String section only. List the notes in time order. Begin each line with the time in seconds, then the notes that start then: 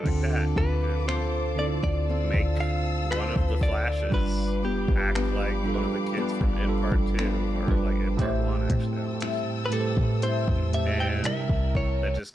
0.06 A4 F5 A5 D6
2.09 E6
4.12 G4 F5 B5 D6
8.19 A4 G5 A5 E6
11.24 A#4 G5